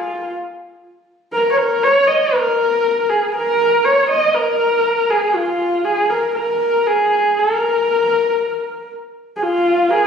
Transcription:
Already playing: F4
1.33 A#4
1.51 C#5
1.57 A#4
1.83 C#5
2.07 D#5
2.33 A#4
3.09 G#4
3.34 A#4
3.84 C#5
4.10 D#5
4.34 A#4
5.10 G#4
5.34 F4
5.85 G#4
6.10 A#4
6.35 A#4
6.87 G#4
7.39 A#4
9.36 G#4
9.42 F4
9.89 G#4 A#4

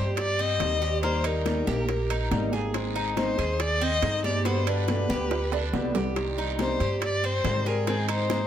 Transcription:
Already playing: G2 G3 C4 G4 C5
0.17 D5, muted steel-string acoustic guitar stroke, high bongo, high conga, high timbale, long guiro
0.39 C4 D#5, high conga
0.60 D#2 C3 D#3 G3 C4 G4, high bongo, low bongo, high conga, high timbale, low timbale, short guiro
0.81 G3 C4 G4, high bongo, short guiro
1.02 D#3 G3 A#3 D#4 G4 C5, high bongo, high conga, high timbale, long guiro
1.24 D#4 A#4, high bongo, high conga, high timbale
1.45 D#3 G3 A#3 D#4 G4, high bongo, high conga, high timbale, low timbale, short guiro
1.67 A#1 A#3 D#4 G4, high bongo, high conga, short guiro
1.88 muted steel-string acoustic guitar stroke, high bongo, high conga, high timbale, long guiro
2.10 D#4, high conga, high timbale
2.31 G#1 D#3 G3 A#3 D#4 G4, high bongo, low bongo, high conga, high timbale, low timbale, short guiro
2.52 A#3 D#4 G4 G#4, high bongo, high conga, short guiro
2.74 D#3 G#3 C4 D#4 G#4, high bongo, high conga, high timbale, long guiro
2.96 D#4, high bongo
3.16 D#3 G#3 C4 D#4 G#4 C5, high bongo, high conga, high timbale, low timbale, short guiro
3.38 D#2 C4 D#4 G#4, high bongo, high timbale, short guiro
3.59 D5, muted steel-string acoustic guitar stroke, high bongo, high conga, high timbale, long guiro
3.81 C4 D#5, high conga
4.02 G2 D#3 G#3 C4 D#4 G#4, high bongo, low bongo, high conga, high timbale, low timbale, short guiro
4.24 C4 D#4 G4 G#4 D5, high bongo, high conga, short guiro
4.45 B2 D3 G3 B3 G4 C5, high bongo, high conga, high timbale, long guiro
4.67 D4 B4, high bongo, high conga, high timbale
4.87 B2 D3 G3 B3 G4, high bongo, high conga, high timbale, low timbale, short guiro
5.09 D2 G3 B3 G4, high bongo, high conga, short guiro
5.30 muted steel-string acoustic guitar stroke, high bongo, high conga, high timbale, long guiro
5.52 D4, high conga, low timbale
5.72 C2 B2 D3 G3 B3 G4, high bongo, low bongo, high conga, low timbale, short guiro
5.94 G3 B3 G4, high bongo, low conga, low timbale, short guiro
6.15 C3 D#3 G3 C4 G4, high bongo, high conga, high timbale, long guiro
6.38 D#4, high bongo, high conga
6.59 C3 D#3 G3 C4 G4 C5, high bongo, high conga, high timbale, low timbale, short guiro
6.80 G2 G3 C4 G4, high bongo, high conga, high timbale, short guiro
7.02 D5, muted steel-string acoustic guitar stroke, high bongo, high conga, high timbale, long guiro
7.23 C4 C5, high conga
7.44 G#2 C3 D#3 G3 C4 G4, high bongo, low bongo, high conga, high timbale, low timbale, short guiro
7.66 G3 C4 G4 G#4 A#4, high bongo, short guiro
7.87 D#3 G#3 C4 D#4 G#4, high bongo, high conga, high timbale, long guiro
8.08 D#4 C5, high bongo, high conga, high timbale
8.29 D#3 G#3 C4 D#4 G#4, high bongo, high conga, high timbale, low timbale, short guiro

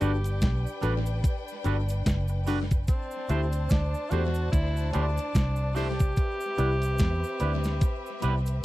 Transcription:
Already playing: D4 G4 B4 G5
0.00 G1 G3 D4 F#4 A4 B4, closed hi-hat, cabasa
0.24 closed hi-hat, cabasa
0.41 B1, kick, snare, closed hi-hat, cabasa
0.67 cabasa
0.81 A1 G3 D4 F#4 A4 B4, closed hi-hat, cabasa
1.06 A4 B4, closed hi-hat, cabasa
1.24 kick, closed hi-hat, cabasa
1.48 cabasa
1.64 G1 G3 D4 F#4 A4 B4, closed hi-hat, cabasa
1.89 closed hi-hat, cabasa
2.06 F#1, kick, snare, closed hi-hat, cabasa
2.28 muted clean electric guitar stroke, cabasa
2.46 G3 D4 F#4 A4 B4, open hi-hat, cabasa
2.71 kick, closed hi-hat, cabasa
2.87 C4 D4 C5 A5, kick, closed hi-hat, cabasa
3.11 cabasa
3.29 D2 A3 D4 E4 G4 A4 C5, closed hi-hat, cabasa
3.52 closed hi-hat, cabasa
3.69 D2 D4, kick, snare, closed hi-hat, cabasa
3.94 cabasa
4.10 E2 A3 D4 E4 F#4 G4 A4 C5, closed hi-hat, cabasa
4.34 closed hi-hat, cabasa
4.52 D2 E4, kick, closed hi-hat, cabasa
4.77 cabasa
4.93 D2 A3 D4 E4 G4 A4 C5, closed hi-hat, cabasa
5.17 closed hi-hat, cabasa
5.35 C2, kick, snare, closed hi-hat, cabasa
5.56 cabasa
5.75 A3 D4 E4 G4 A4 C5, open hi-hat, cabasa
5.99 kick, closed hi-hat, cabasa
6.16 C4 B4 E5, kick, closed hi-hat, cabasa
6.41 cabasa
6.58 C2 B3 E4 G4 B4 D5, closed hi-hat, cabasa
6.82 closed hi-hat, cabasa
6.98 E2, kick, snare, closed hi-hat, cabasa
7.24 cabasa
7.40 D2 B3 E4 G4 B4 D5, closed hi-hat, cabasa
7.64 B4 D5, snare, closed hi-hat, cabasa
7.81 kick, closed hi-hat, cabasa
8.06 cabasa
8.22 C2 B3 E4 G4 B4 D5, closed hi-hat, cabasa
8.46 closed hi-hat, cabasa

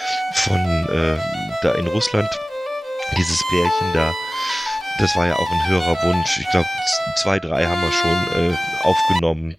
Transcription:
0.00 F#5
0.34 G5
0.51 F#5
0.67 E5
0.85 D5
1.00 D#5
1.17 E5
1.33 F#5
1.51 E5
1.67 D5
1.85 C5
2.00 B4
2.17 E5
2.33 D5
2.50 C5
2.66 D5
2.84 C5
2.99 G5
3.16 B5
3.32 C6
3.65 A4 A5
3.98 B5
4.32 C6
4.49 B5
4.66 A5
4.83 G5
4.99 G#5
5.16 A5
5.31 B5
5.48 A5
5.64 G5
5.80 F#5
5.96 E5
6.13 A5
6.27 G5
6.44 F#5
6.60 G5
6.78 F#5
6.93 E5
7.57 F4 F5
8.52 G5
8.83 A5
9.15 B5

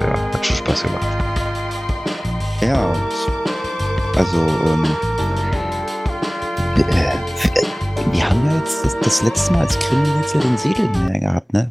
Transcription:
Already playing: G#1 G#3 C4 A#4 D#5 G5 C6
0.00 G#4
0.16 closed hi-hat
0.32 closed hi-hat
0.45 G4
0.50 kick, closed hi-hat
0.54 F4
0.68 snare
0.86 muted fingered electric bass stroke, closed hi-hat
1.01 G#1, closed hi-hat
1.20 kick, closed hi-hat
1.36 kick, closed hi-hat
1.55 closed hi-hat
1.71 closed hi-hat
1.89 kick, closed hi-hat
2.06 snare
2.24 A#1, closed hi-hat
2.40 G#1, open hi-hat
2.58 closed hi-hat
2.73 G1 G3 A#3 E4 G4 A#4 A5 D6, kick, closed hi-hat
2.82 A5
2.94 closed hi-hat
3.10 closed hi-hat
3.28 kick, closed hi-hat
3.45 C5, snare
3.64 muted fingered electric bass stroke, closed hi-hat
3.79 G1, closed hi-hat
3.98 kick, closed hi-hat
4.13 A#4, kick, closed hi-hat
4.33 closed hi-hat
4.48 closed hi-hat
4.66 closed hi-hat
4.83 A#4, snare
5.02 A1, closed hi-hat
5.17 F#1 G3 A#3 E4 A5, closed hi-hat
5.36 closed hi-hat
5.52 F1 G3 D4 F4 A4 G5 C6, kick, closed hi-hat
5.72 closed hi-hat
5.87 closed hi-hat
6.06 F4, kick, closed hi-hat
6.22 snare
6.42 muted fingered electric bass stroke, closed hi-hat
6.57 F1, closed hi-hat
6.76 kick, closed hi-hat
6.91 kick, closed hi-hat
7.10 closed hi-hat
7.27 closed hi-hat
7.45 kick, closed hi-hat
7.62 snare
7.80 G1, closed hi-hat
7.96 G#1 G3 D4 F4 A4, closed hi-hat
8.14 closed hi-hat
8.30 G1 G3 A3 E4 G4 A#4 D5 A#5, kick, closed hi-hat
8.37 A#3
8.50 closed hi-hat
8.66 closed hi-hat
8.84 kick, closed hi-hat
9.01 C5, snare
9.20 muted fingered electric bass stroke, closed hi-hat
9.31 C#5, closed hi-hat
9.36 G1 D5, snare
9.54 kick, closed hi-hat
9.69 A#4, kick, closed hi-hat
9.88 snare, closed hi-hat
10.04 closed hi-hat
10.22 closed hi-hat
10.40 A4, snare
10.59 closed hi-hat
10.75 muted fingered electric bass stroke, closed hi-hat
10.94 A1 G4, closed hi-hat

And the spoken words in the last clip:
Ja, hat schon Spaß gemacht. Ja, und also ähm, äh, wir haben ja jetzt das, das letzte Mal als Krimi-Rätsel den Sedelmeier gehabt, ne?